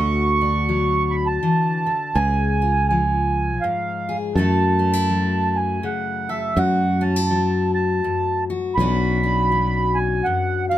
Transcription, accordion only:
0.00 1.16 C#6 loud
1.10 1.27 B5 medium
1.27 2.18 A5 medium
2.15 2.87 G#5 medium
2.88 3.65 G#5 medium
3.61 4.17 F5 medium
4.36 5.57 A5 loud
5.56 5.85 G#5 medium
5.85 6.30 F#5 medium
6.29 6.58 E5 medium
6.58 7.03 F#5 medium
7.01 7.71 A5 medium
7.74 8.44 A5 medium
8.75 9.98 B5 loud
9.95 10.26 G#5 medium
10.24 10.65 F#5 medium
10.70 10.77 F5 medium

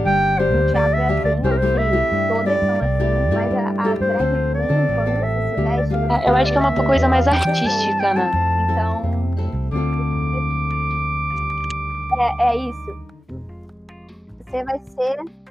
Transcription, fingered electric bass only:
0.04 0.54 G1 medium
0.54 0.70 D2 medium
0.74 1.18 D2 loud
1.24 1.39 D2 medium
1.43 2.02 C2 medium
2.12 2.56 G2 medium
2.62 2.77 G2 medium
2.81 3.31 C2 medium
3.31 3.46 G2 medium
3.50 3.94 G2 loud
4.01 4.16 G2 medium
4.20 4.64 D2 medium
4.70 4.85 D3 medium
4.89 5.47 A1 medium
5.57 6.16 D2 medium
6.27 6.71 D2 medium
6.77 6.92 D2 medium
6.95 7.40 E2 medium
7.45 7.61 E3 medium
7.64 8.23 G2 medium
8.33 8.92 F2 medium
9.03 9.47 F2 medium
9.53 9.68 C2 medium
9.72 13.01 D2 medium

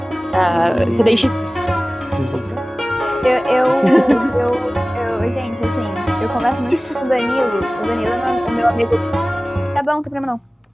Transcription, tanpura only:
0.00 1.86 C#2 medium
0.00 0.23 G#2 medium
0.00 0.77 C#3 medium
0.23 2.39 G#2 medium
0.77 1.31 C#3 medium
1.31 2.95 C#3 medium
1.87 4.02 C#2 medium
2.40 4.55 G#2 medium
2.95 3.49 C#3 medium
3.49 5.08 C#3 medium
4.02 6.15 C#2 medium
4.55 6.68 G#2 medium
5.08 5.61 C#3 medium
5.61 7.23 C#3 medium
6.15 8.29 C#2 medium
6.68 8.81 G#2 medium
7.23 7.75 C#3 medium
7.75 9.34 C#3 medium
8.30 9.79 C#2 medium
8.82 9.79 G#2 medium
9.34 9.79 C#3 medium

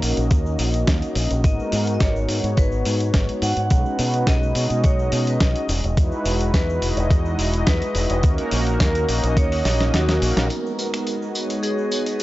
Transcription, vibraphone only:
1.44 1.93 D#5 medium
1.94 2.01 D#5 medium
2.01 2.59 C#5 medium
2.57 3.45 B4 medium
3.43 4.30 F#5 loud
4.27 4.86 D#5 medium
4.85 5.29 C#5 medium
5.28 5.41 B4 medium
5.41 5.81 D#5 medium
6.54 7.07 B4 loud
7.67 8.19 B4 loud
8.81 9.39 A#4 medium
9.37 9.96 C#5 loud
9.94 10.34 F#4 medium
11.63 12.22 G#4 loud

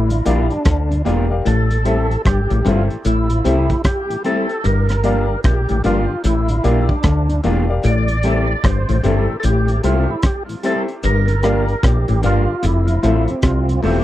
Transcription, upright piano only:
0.11 0.17 D5 soft
0.11 0.17 F5 soft
0.25 0.52 G4 medium
0.25 0.52 A#4 medium
0.25 0.52 D5 medium
0.25 0.52 F5 medium
1.05 1.29 G4 medium
1.05 1.29 A#4 medium
1.05 1.30 D5 medium
1.05 1.30 F5 medium
1.30 1.47 G4 medium
1.30 1.48 A#4 medium
1.30 1.48 D5 medium
1.30 1.48 F5 medium
1.85 2.11 G4 medium
1.85 2.12 A4 medium
1.85 2.12 C5 medium
1.85 2.12 E5 loud
2.65 2.91 G4 medium
2.65 2.92 A4 medium
2.65 2.92 C5 medium
2.65 2.92 E5 medium
3.30 3.36 C5 soft
3.30 3.36 E5 soft
3.44 3.71 G4 medium
3.44 3.71 A4 medium
3.44 3.72 C5 medium
3.44 3.72 E5 loud
4.24 4.51 G4 medium
4.24 4.51 A4 medium
4.24 4.51 C5 medium
4.24 4.52 E5 medium
5.04 5.31 G4 medium
5.04 5.31 A#4 medium
5.04 5.31 D5 medium
5.04 5.31 F5 loud
5.84 6.11 G4 medium
5.84 6.11 A#4 medium
5.84 6.11 D5 medium
5.84 6.11 F5 loud
6.49 6.55 D5 soft
6.49 6.55 F5 soft
6.63 6.90 G4 medium
6.63 6.90 A#4 medium
6.63 6.91 D5 medium
6.63 6.91 F5 loud
7.43 7.67 G4 medium
7.43 7.68 A#4 medium
7.43 7.68 D5 medium
7.43 7.68 F5 loud
7.69 7.86 G4 medium
7.69 7.86 A#4 medium
7.69 7.87 D5 medium
7.69 7.87 F5 medium
8.24 8.50 G4 medium
8.24 8.51 A4 medium
8.24 8.51 C5 medium
8.24 8.51 E5 medium
9.04 9.30 G4 medium
9.04 9.30 A4 medium
9.04 9.31 C5 medium
9.04 9.31 E5 medium
9.69 9.75 C5 soft
9.69 9.75 E5 soft
9.83 10.10 G4 medium
9.83 10.10 A4 medium
9.83 10.10 C5 medium
9.83 10.11 E5 loud
10.63 10.90 G4 medium
10.63 10.90 A4 medium
10.63 10.90 C5 medium
10.63 10.91 E5 medium
11.43 11.70 G4 medium
11.43 11.70 A#4 medium
11.43 11.70 D5 medium
11.43 11.70 F5 loud
12.23 12.50 G4 medium
12.23 12.50 A#4 medium
12.23 12.50 D5 medium
12.23 12.50 F5 medium
12.88 12.94 C5 soft
12.88 12.94 E5 soft
13.03 13.29 F4 medium
13.03 13.30 A4 medium
13.03 13.30 C5 medium
13.03 13.30 E5 medium
13.83 14.04 F4 medium
13.83 14.04 A4 medium
13.83 14.04 C5 medium
13.83 14.04 E5 medium

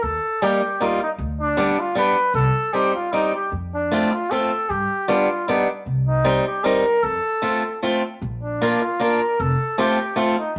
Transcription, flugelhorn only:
0.03 0.45 A4 medium
0.43 0.84 G4 medium
0.82 1.02 F4 medium
1.03 1.11 D#4 medium
1.41 1.81 D4 medium
1.79 1.97 F4 medium
1.97 2.33 B4 loud
2.35 2.75 A4 loud
2.73 2.94 G4 medium
2.95 3.14 F4 medium
3.13 3.34 D#4 medium
3.34 3.51 G4 medium
3.74 4.14 D4 medium
4.12 4.32 F4 medium
4.31 4.71 A4 medium
4.70 5.10 G4 medium
5.09 5.50 F4 medium
5.48 5.69 D#4 medium
6.08 6.44 D#4 medium
6.47 6.66 G4 medium
6.64 7.05 A#4 medium
7.03 7.82 A4 loud
8.43 8.83 D4 medium
8.82 9.03 F4 medium
9.02 9.42 A#4 medium
9.40 9.81 A4 medium
9.79 10.19 G4 medium
10.18 10.38 F4 medium
10.38 10.55 D#4 medium

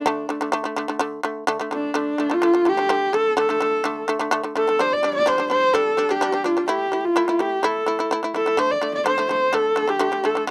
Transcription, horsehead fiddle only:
0.00 0.55 D4 medium
1.74 1.95 D4 medium
1.98 2.35 D4 medium
2.34 2.70 F4 loud
2.68 3.15 G4 medium
3.14 3.38 A4 medium
3.39 4.05 A4 medium
4.57 4.82 A4 medium
4.81 4.94 C5 loud
4.93 5.14 D5 medium
5.15 5.29 D5 loud
5.28 5.50 C5 medium
5.51 5.75 C5 loud
5.73 6.12 A4 medium
6.10 6.47 G4 medium
6.46 6.68 F4 medium
6.69 7.06 G4 medium
7.05 7.41 F4 medium
7.40 7.66 G4 medium
7.64 8.11 A4 medium
8.35 8.60 A4 medium
8.58 8.72 C5 medium
8.71 8.94 D5 medium
8.94 9.05 D5 medium
9.07 9.28 C5 medium
9.31 9.55 C5 medium
9.54 9.91 A4 medium
9.90 10.27 G4 loud
10.25 10.48 A4 medium

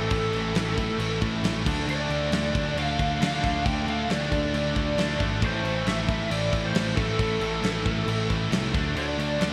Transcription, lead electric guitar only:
0.00 1.19 A4 medium
1.91 2.74 D5 medium
2.79 3.19 F5 medium
3.22 3.63 F5 medium
3.65 3.88 G5 loud
3.89 4.10 F5 loud
4.11 4.54 D5 medium
4.56 5.17 D5 medium
5.45 5.85 C5 loud
5.89 6.31 E5 loud
6.31 6.65 D5 loud
6.65 6.96 C5 loud
6.96 8.25 A4 medium
8.98 9.53 D5 loud

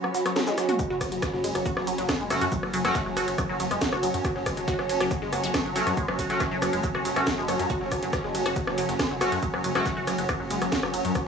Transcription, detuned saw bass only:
0.90 0.97 F#1 medium
1.01 1.08 F#1 loud
1.12 1.19 F#1 loud
1.34 1.40 F#1 medium
1.44 1.51 F#1 loud
1.55 1.62 F#1 medium
1.77 1.83 F#1 medium
1.87 1.94 F#1 loud
1.98 2.05 F#1 medium
2.20 2.27 F#1 medium
2.30 2.37 F#1 loud
2.41 2.48 F#2 loud
2.63 2.70 F#1 medium
2.74 2.81 F#1 loud
2.85 2.91 F#1 medium
3.06 3.13 F#1 medium
3.17 3.24 F#1 loud
3.28 3.34 F#1 medium
3.49 3.56 F#1 medium
3.60 3.67 F#1 loud
3.71 3.78 F#1 medium
3.93 3.99 F#1 medium
4.03 4.10 F#1 loud
4.14 4.21 F#2 loud
4.36 4.42 F#1 medium
4.46 4.53 F#1 loud
4.57 4.64 F#1 medium
4.79 4.85 F#1 medium
4.89 4.96 F#1 loud
5.00 5.07 F#1 loud
5.22 5.29 F#1 medium
5.33 5.40 F#1 loud
5.44 5.50 F#1 medium
5.65 5.72 F#1 medium
5.76 5.83 F#1 loud
5.87 5.93 F#2 medium
6.08 6.15 F#1 medium
6.19 6.26 F#1 loud
6.30 6.37 F#1 medium
6.51 6.58 F#1 medium
6.62 6.69 F#1 loud
6.73 6.80 F#1 medium
6.95 7.01 F#1 medium
7.05 7.12 F#1 loud
7.16 7.23 F#1 medium
7.38 7.44 F#1 medium
7.48 7.55 F#1 loud
7.59 7.66 F#2 loud
7.81 7.88 F#1 medium
7.91 7.99 F#1 loud
8.03 8.09 F#1 medium
8.24 8.31 F#1 medium
8.35 8.42 F#1 loud
8.46 8.52 F#1 medium
8.67 8.74 F#1 medium
8.78 8.85 F#1 loud
8.89 8.96 F#1 medium
9.11 9.17 F#1 medium
9.21 9.28 F#1 loud
9.32 9.39 F#2 loud
9.54 9.60 F#1 medium
9.64 9.71 F#1 loud
9.75 9.82 F#1 loud
9.97 10.03 F#1 medium
10.07 10.14 F#1 loud
10.18 10.25 F#1 medium
10.40 10.47 F#1 medium
10.51 10.58 F#1 loud
10.62 10.68 F#1 medium
10.83 10.90 F#1 medium
10.94 11.01 F#1 loud
11.05 11.11 F#2 loud

